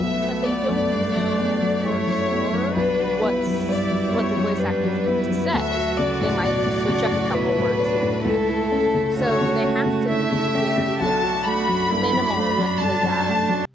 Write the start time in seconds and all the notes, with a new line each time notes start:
Already playing: E5
0.00 B1 A3 B3 F#4 B4
0.23 F#4
0.46 B3 D5
0.69 F#2
0.92 G2 D4
1.17 F#2
1.39 B3
1.62 F#2
1.83 G2 E4 C#5
2.07 F#2
2.30 B3
2.53 F#2
2.75 B1 G3 B3 D4 B4
2.99 F#4
3.21 B3 E4
3.47 F#2
3.68 G2 D5
3.91 F#2
4.13 B3 C#5
4.36 F#2
4.59 G2 D4 B4
4.84 F#2
5.06 B3 E4
5.30 F#2
5.51 D2 F#3 A3 F#4 A4 E5
5.76 F#4
5.98 C#3 D5
6.21 A2
6.43 B2 F#4
6.66 A2
6.88 C#3
7.11 A2
7.35 B2 E4 B4
7.58 A2
7.80 D4 C#5
8.03 A2
8.25 C#2 A3 E4 A4
8.49 E4
8.72 C#4
8.95 C#3
9.17 D3 F#4 C#5
9.41 C#3
9.64 C#4
9.86 C#3
10.08 D3 E4 E5
10.32 C#3
10.54 C#4 G4
10.78 C#3
11.00 B1 D3 A3 D4 F#4 D5 A5
11.23 F#3 F#4
11.45 A3 D4 B5
11.68 F#2 F#3
11.91 G2 D3 E4
12.13 F#2 F#3
12.36 A3 D4
12.58 F#2 F#3
12.81 G2 D3 A5
13.03 F#2 F#3
13.25 A3 D4
13.49 F#2 F#3